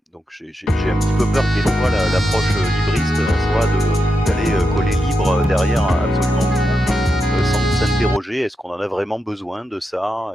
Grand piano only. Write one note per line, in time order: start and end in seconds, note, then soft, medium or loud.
0.67 1.62 G#3 medium
0.67 1.63 A#3 medium
0.67 1.63 B3 medium
0.67 1.63 D#4 medium
0.67 1.64 F#4 medium
1.64 3.25 G#3 medium
1.64 3.26 A#3 medium
1.64 3.26 B3 medium
1.64 3.27 D#4 medium
1.64 3.27 F#4 medium
3.27 4.23 G#3 medium
3.27 4.23 A#3 medium
3.27 4.24 B3 medium
3.27 4.24 D#4 medium
3.27 4.24 G#4 medium
4.26 5.86 G#3 medium
4.26 5.87 A#3 medium
4.26 5.87 B3 medium
4.26 5.87 D#4 medium
4.26 5.88 A#4 medium
5.88 6.84 G#3 medium
5.88 6.84 B3 medium
5.88 6.85 C#4 medium
5.88 6.85 D#4 medium
5.88 6.85 F#4 medium
6.86 8.16 G#3 medium
6.86 8.16 B3 medium
6.86 8.16 C#4 medium
6.86 8.16 D#4 medium
6.86 8.16 F#4 medium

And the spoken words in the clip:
Donc j'ai un petit peu peur que des fois l'approche libriste soit d'aller coller libre derrière absolument tout, sans s'interroger est-ce qu'on en a vraiment besoin de ça?